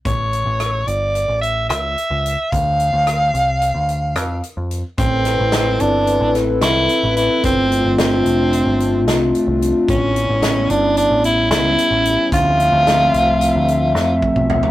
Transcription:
<<
  \new Staff \with { instrumentName = "Soprano saxophone" } { \time 9/8 \key a \minor \tempo 4. = 74 cis''4. d''4 e''8 e''4. | f''2.~ f''8 r4 | c'4. d'4 r8 e'4 e'8 | c'4 c'2 r4. |
cis'4. d'8 d'8 e'8 e'4. | f'2.~ f'8 r4 | }
  \new Staff \with { instrumentName = "Analog synth pad" } { \time 9/8 \key a \minor r1 r8 | r1 r8 | <c' e' a' b'>1~ <c' e' a' b'>8 | <a c' d' f'>1~ <a c' d' f'>8 |
<g b cis' e'>1~ <g b cis' e'>8 | <f a c' e''>1~ <f a c' e''>8 | }
  \new Staff \with { instrumentName = "Picked electric bass" } { \clef bass \time 9/8 \key a \minor a,,8. a,,8. g,,8. a,,8. cis,8 r16 cis,8 r16 | d,8. d,8. c,8. d,8. f,8 r16 f,8 r16 | a,,8. a,,8. g,,8. a,,8. c,8 r16 a,,8 r16 | g,,8. g,,8. f,,8. g,,8. c,8 r16 c,8 r16 |
a,,8. a,,8. g,,8. a,,8. cis,8 r16 a,,8 r16 | d,8. d,8. c,8. d,8. f,8 r16 b,,8 r16 | }
  \new DrumStaff \with { instrumentName = "Drums" } \drummode { \time 9/8 <hh bd>8 hh8 <hh ss>8 hh8 hh8 hh8 <hh ss>8 hh8 hh8 | <hh bd>8 hh8 <hh ss>8 hh8 hh8 hh8 <hh ss>8 hh8 hh8 | <hh bd>8 <hh sn>8 <hh sn>8 hh8 hh8 <hh sn>8 <hh sn>8 hh8 hh8 | <hh bd>8 hh8 <hh sn>8 hh8 hh8 hh8 <hh sn>8 hh8 hh8 |
<hh bd>8 hh8 <hh sn>8 hh8 hh8 hh8 <hh sn>8 hh8 hh8 | <hh bd>8 hh8 <hh sn>8 hh8 hh8 hh8 sn8 bd16 bd16 tomfh16 tomfh16 | }
>>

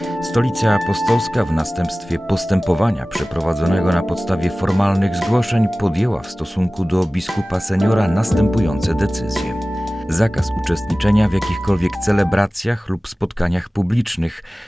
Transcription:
<<
  \new Staff \with { instrumentName = "Soft synth lead" } { \time 4/4 \key b \phrygian \tempo 4 = 58 a''8 a''4 f''8 e''8 d''8 e''4 | f''2.~ f''8 r8 | r8 a''4. a''8 b''4 g''8 | }
  \new Staff \with { instrumentName = "Synth keys" } { \time 4/4 \key b \phrygian << { r1 | r2. g''8 e''8 | r1 | } \\ { <e f c' d' a'>2.~ <e f c' d' a'>8 <g bes d' f' gis' a'>8~ | <g bes d' f' gis' a'>2.~ <g bes d' f' gis' a'>8 <g bes d' f' a'>8 | <fis a b d' a'>1 | } >> }
  \new Staff \with { instrumentName = "808-style bass" } { \clef bass \time 4/4 \key b \phrygian r1 | r1 | b,,8 b,,4. b,,8 b,,4. | }
  \new DrumStaff \with { instrumentName = "Drums" } \drummode { \time 4/4 hh16 hh16 hh16 hh16 <hh ss>16 hh16 hh16 hh16 hh16 hh16 hh8 <hh ss>16 hh16 hh16 hh16 | hh16 hh16 <hh ss>16 hh16 <hh ss>16 hh16 hh16 hh16 hh16 hh16 hh16 hh16 <hh ss>16 hh16 hh8 | <hh bd>16 hh16 <hh bd>16 hh16 <hh ss>16 hh16 hh16 hh16 <hh bd>16 hh16 <hh bd>8 <hh ss>16 hh16 hh16 hh16 | }
>>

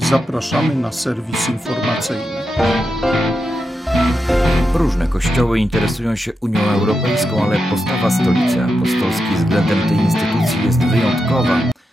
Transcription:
<<
  \new Staff \with { instrumentName = "Lead electric guitar" } { \time 4/4 \key e \lydian \tempo 4 = 184 r1 | r4 <dis' dis''>4 <cis' cis''>4. <dis' dis''>8 | <e' e''>2. r4 | r1 |
r1 | r8 a'8 e''8 d''8 e''8 fis''8 a''4 | fis''2 r2 | r4 <a' fis''>8 <cis'' a''>8 a''2 |
r4 \tuplet 3/2 { fis''8 e''8 dis''8 fis''8 e''8 dis''8 fis''8 e''8 dis''8 } | }
  \new Staff \with { instrumentName = "Overdriven electric guitar" } { \clef bass \time 4/4 \key e \lydian <e, b, e>8 r4 <e, b, e>8 r2 | <a, e a>8 r4 <a, e a>8 r2 | <a, e a>8 r4 <a, e a>8 r2 | <e, b, e>8 r4 <e, b, e>8 r2 |
<e, b, e>8 r4 <e, b, e>8 r2 | <fis, cis fis>8 <fis, cis>8 <fis, cis>8 <fis, cis fis>8 <fis, cis>8 <fis, cis>8 <fis, cis fis>8 <fis, cis>8 | <b, fis b>8 <b, fis>8 <b, fis>8 <b, fis b>8 <b, fis>8 <b, fis>8 <b, fis b>8 <a, e a>8 | <a, e a>8 <a, e>8 <a, e>8 <a, e a>8 <a, e>8 <a, e>8 <a, e a>8 <a, e>8 |
<e, b, e>8 <e, b,>8 <e, b,>8 <e, b, e>8 <e, b,>8 <e, b,>8 <e, b, e>8 <e, b,>8 | }
>>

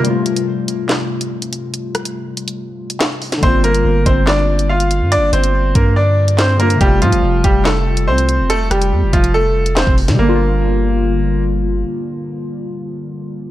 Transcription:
<<
  \new Staff \with { instrumentName = "Grand piano" } { \time 4/4 \key g \minor \tempo 4 = 142 r1 | r1 | <c' c''>8 <bes bes'>4 <c' c''>8 <d' d''>4 <f' f''>4 | <d' d''>8 <c' c''>4 <bes bes'>8 <d' d''>4 <c' c''>8 <bes bes'>8 |
<g g'>8 <f f'>4 <g g'>8 <a a'>4 <c' c''>4 | <a a'>8 <g g'>4 <f f'>8 <a a'>4 <c' c''>8 r8 | bes2. r4 | r1 | }
  \new Staff \with { instrumentName = "Synth keys" } { \clef bass \time 4/4 \key g \minor <c g a f'>1~ | <c g a f'>1 | <d g bes f'>1~ | <d g bes f'>2.~ <d g bes f'>8 <d g bes f'>8 |
<c g a f'>1~ | <c g a f'>1 | <d g bes f'>1~ | <d g bes f'>1 | }
  \new Staff \with { instrumentName = "808-style bass" } { \clef bass \time 4/4 \key g \minor r1 | r1 | g,,4 g,,8 g,,2~ g,,16 g,16~ | g,32 g,,16. g,,4 g,2~ g,8 |
f,,8 a,16 f,,16 f,,8 f,,4. c,8. f,,16~ | f,,8 f,,8 f,16 f,,16 f,,4.~ f,,16 f,,8 c16 | g,,1 | r1 | }
  \new DrumStaff \with { instrumentName = "Drums" } \drummode { \time 4/4 hh8 hh16 hh16 r8 hh8 <hc sn>8. hh16 r16 hh16 hh8 | hh8 <hh ss>16 hh16 r8 hh16 hh16 r8. hh16 <hc hh sn>8 hho16 <hh sn>16 | <hh bd>8 hh16 hh16 r8 <hh bd>8 <hc sn>8. hh16 r16 hh16 hh8 | hh8 hh16 hh16 r8 <hh bd>8 r8. hh16 <hc hh sn>8 hh16 hh16 |
<hh bd>8 hh16 hh16 r8 <hh bd>8 <hc sn>8. hh16 r16 hh16 hh8 | hh8 <hh ss>16 hh16 r8 <hh bd>16 hh16 r8. hh16 <hc hh sn>16 bd16 hho16 <hh sn>16 | r4 r4 r4 r4 | r4 r4 r4 r4 | }
>>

